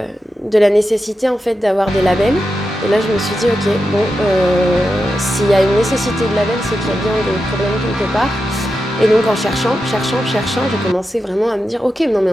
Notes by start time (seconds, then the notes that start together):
1.87 G1 G2 D3 F3 B3 D4 G4
2.37 G2 D3 F3 B3 D4 G4
2.67 G2 D3 F3 B3 D4 G4
3.16 G2 D3 F3 B3 D4 G4
3.46 G2 D3 F3 B3 D4 G4
3.96 G2 D3 F3 B3 D4 G4
4.11 D2
4.26 G2 D3 F3 B3 D4 G4
4.75 G1 G2 D3 F3 B3 D4 G4
5.05 C2 C3 G3 A#3 E4 G4
5.55 C3 G3 A#3 E4 G4
5.85 C3 G3 A#3 E4 G4
6.09 E2
6.33 C3 G3 A#3 E4 G4
6.64 A#1 C3 G3 A#3 E4 G4
7.13 C3 G3 A#3 E4 G4
7.29 E2
7.43 C2 C3 G3 A#3 E4 G4
7.93 C3 G3 A#3 E4 G4
8.22 C2 C3 G3 A#3 E4 G4
8.72 C3 G3 A#3 E4 G4
9.02 C3 G3 A#3 E4 G4
9.51 C3 G3 A#3 E4 G4
9.81 C3 G3 A#3 E4 G4
10.30 C3 G3 A#3 E4 G4
10.46 G2
10.60 C3 G3 A#3 E4 G4